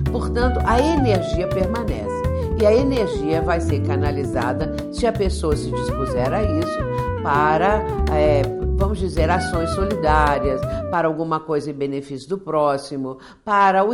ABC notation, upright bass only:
X:1
M:5/4
L:1/16
Q:1/4=165
K:Em
V:1 name="Upright bass" clef=bass
D,,4 D,,3 D,,3 A,,,2 z2 D,2 z ^D,,3 | E,,4 E,,3 E,,3 B,,,2 z2 E,2 z D,,3 | G,,4 G,,3 G,,3 D,,2 z2 G,2 z D,,3 | B,,,4 B,,,3 B,,,3 F,,2 z2 B,,2 z F,,3 |
D,,4 D,,3 D,,3 A,,,2 z2 C,,2 D,,2 E,,2 | E,,4 E,,3 E,,3 B,,,2 z2 E,2 z F,,3 |]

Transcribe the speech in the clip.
Portanto, a energia permanece. E a energia vai ser canalizada, se a pessoa se dispuser a isso, para, é, vamos dizer, ações solidárias, para alguma coisa em benefício do próximo, para o